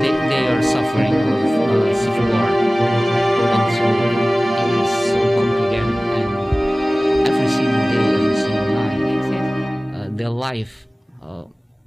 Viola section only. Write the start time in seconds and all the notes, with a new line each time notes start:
Already playing: D#4
0.19 D#3
0.34 G3
0.49 D#3
0.66 C3
0.95 G3
1.11 D#3
1.26 C3
1.42 D#3
1.58 A#3 F4
1.71 G3
2.01 G3
2.17 A#3
2.31 G3
2.62 G3
2.77 A#3
2.93 G3
3.08 F3
3.37 A#3
3.52 G3
3.67 F3
3.83 G3
4.00 A#3
4.14 G3
4.45 G3
4.60 A#3
4.75 G3
5.06 G3
5.19 A#3
5.36 G3
5.51 F3
5.81 A#3
5.97 G3
6.10 F3
6.25 G3
6.40 G3 D#4